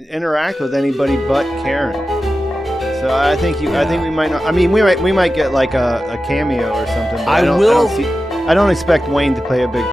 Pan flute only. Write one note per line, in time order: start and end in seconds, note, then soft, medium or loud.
0.48 0.76 B4 medium
0.77 0.88 G#4 medium
0.88 1.05 G4 medium
0.88 0.93 G#4 medium
1.06 1.35 G#4 medium
1.34 1.92 E4 medium
1.93 1.99 E4 medium
2.07 2.23 G#4 medium
2.22 2.66 G4 medium
2.64 2.81 A4 medium
2.79 3.10 C5 medium
3.08 3.22 A4 medium
3.22 3.39 G4 medium
3.37 3.64 A4 loud
3.65 3.97 E4 medium
4.24 4.40 E4 medium
4.39 4.53 A4 medium
4.52 4.96 G4 medium
4.97 5.03 A4 medium
5.10 5.51 C5 medium
6.52 6.60 D5 medium
6.58 6.75 B4 medium
6.73 6.88 D5 medium
6.86 7.15 E5 medium
7.16 7.46 D5 medium
7.45 7.73 C5 medium
7.75 7.87 A4 medium
7.88 8.04 G4 medium
8.02 8.30 A4 medium
8.30 8.57 E4 medium
8.58 8.85 E4 medium
8.86 9.00 G4 medium
9.01 9.49 A4 medium
9.76 9.92 B4 medium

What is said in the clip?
interact with anybody but Karen. So I think you yeah. I think we might not I mean we might we might get like a, a cameo or something, but I, I don't, will I don't see I don't expect Wayne to play a big